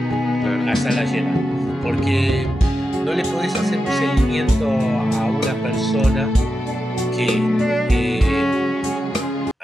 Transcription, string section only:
Already playing: B2 D#3 D#4 G#4
0.73 C#3 F#3 A3 F#4 A4
1.67 C#3 F3 G#3 F4 G#4
2.61 C#3 F#3 G#3 F#4 G#4
4.49 E3 A3 E4 A4
6.35 B2 F#3 D4
8.20 C#3 G#3 F#4 G#4
9.15 F3 F4

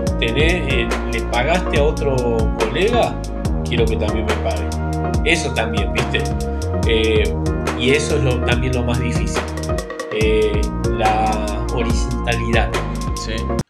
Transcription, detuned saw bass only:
0.07 A#1
1.33 A#1
2.61 G#1
3.45 D#2
4.72 D#2
5.98 C#2
6.62 F2
6.83 D#2
8.10 D#2
9.36 D#2
10.21 A#1
11.48 A#1
12.75 G#1
13.38 C2

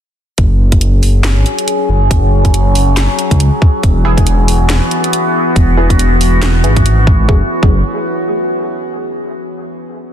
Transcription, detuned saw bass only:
0.38 F#1
1.37 G#1
1.89 F#1
2.11 F#1
3.31 C#2
3.83 E1
5.56 E1
6.64 G#1
7.19 G#1
7.29 F#1
7.63 F#1

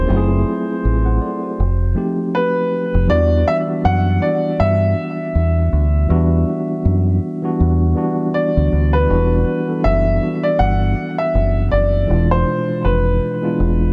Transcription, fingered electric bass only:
0.10 F#1
0.85 A1
1.60 F1
2.94 F1
3.10 E2
3.85 F#2
4.60 G2
5.35 E2
5.73 D2
6.10 E2
6.85 F#2
7.60 E2
8.57 D2
8.73 D2
9.10 E1
9.85 F#1
10.60 G1
11.35 F#1
11.73 F#1
12.10 E1
12.85 F1
13.60 E1

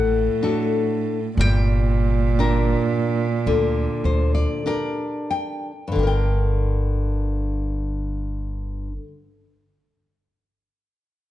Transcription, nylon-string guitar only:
Already playing: A3
0.43 D4 F#4 A4
1.39 G3
2.39 D4 G4 A#4
3.47 D3
4.05 C5
4.35 D5
4.66 D4 G4 A#4 D5
5.31 G5
5.88 G2
5.92 D3 D4
5.99 G4
6.03 A#4 G5

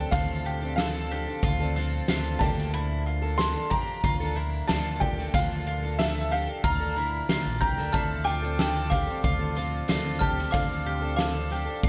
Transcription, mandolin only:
Already playing: G4
0.13 F4
0.46 G4
0.78 A4
1.11 G4
1.44 F4
1.76 F4
2.09 F4
2.41 G4
2.74 E4
3.06 F4
3.39 A4
3.71 G4
4.04 F4
4.36 E4
4.68 F4
5.01 G4
5.34 F4
5.67 F4
5.99 A4
6.32 G4
6.64 F4
6.97 E4
7.29 F4
7.62 G4
7.95 E4
8.27 F4
8.59 A4
8.92 G4
9.24 F4
9.56 F4
9.89 F4
10.22 G4
10.54 F4
10.86 G4
11.19 A4
11.52 G4
11.84 F4

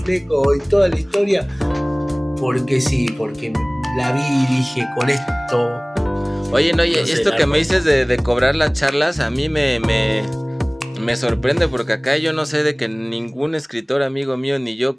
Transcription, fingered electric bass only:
Already playing: G1
0.17 A1
0.65 F1
1.41 C2
1.62 D2
2.10 D2
2.58 muted fingered electric bass stroke
2.86 D3
3.35 muted fingered electric bass stroke
3.55 D2
5.97 G1
6.74 muted fingered electric bass stroke
7.22 muted fingered electric bass stroke
7.42 A1
7.91 B1
8.39 G1
9.16 D2
9.36 B1
9.84 C2
10.33 muted fingered electric bass stroke
10.61 C3
11.09 muted fingered electric bass stroke
11.29 A#2

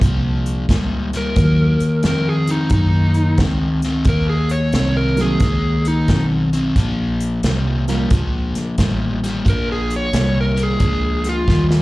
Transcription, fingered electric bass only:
0.01 C2
0.69 C#2
1.36 D#2
1.81 muted fingered electric bass stroke
2.05 F2
2.71 F#2
3.38 C#2
4.06 D#2
4.73 C2
5.41 C#2
6.09 B1
6.76 A#1
7.44 C2
8.11 C#2
8.56 muted fingered electric bass stroke
8.78 A1
9.46 A#1
10.14 C2
10.81 C#2
11.48 D#2

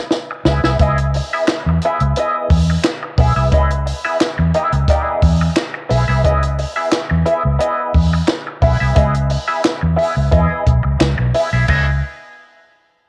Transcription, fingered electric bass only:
0.45 C#2
0.64 C2
0.80 C#2
1.66 E2
2.01 C#2
2.50 E2
3.18 B1
3.36 C2
3.53 C#2
4.39 E2
4.73 C#2
5.23 E2
5.91 B1
6.09 C2
6.25 C#2
7.11 E2
7.45 C#2
7.95 E2
8.62 B1
8.81 C2
8.96 C#2
9.83 E2
10.17 C#2
10.32 E2
10.67 B1
10.85 C#2
11.00 C#2
11.19 B1
11.53 B1
11.69 C#2

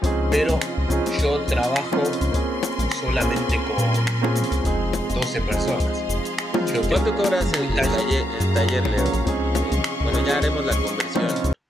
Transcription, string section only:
0.03 F4 D#5 C6
2.35 A#4 G#5
4.65 G#4 D#5 F5
6.96 A#5
9.26 G#4 D#5 C#6

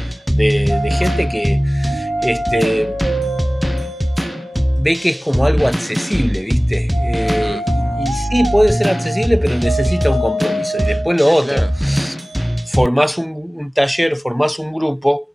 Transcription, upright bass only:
0.28 C#2
1.45 C#2
1.84 G#1
2.46 G#1
3.01 C2
3.63 C2
4.56 C2
5.34 C2
5.57 A#1
6.12 G#1
6.51 A#1
7.68 A#1
8.07 G#1
8.69 A#2
9.23 D#2
9.86 D#2
10.79 D#2
11.57 D#2
11.80 C#2
12.35 A#1
12.74 C#2

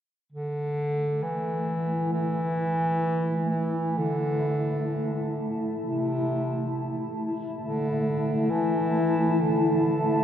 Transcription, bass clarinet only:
0.32 D3
1.23 E3
2.13 E3
3.49 E3
3.97 D3
5.80 C3
7.62 D3
8.50 E3
9.41 D3

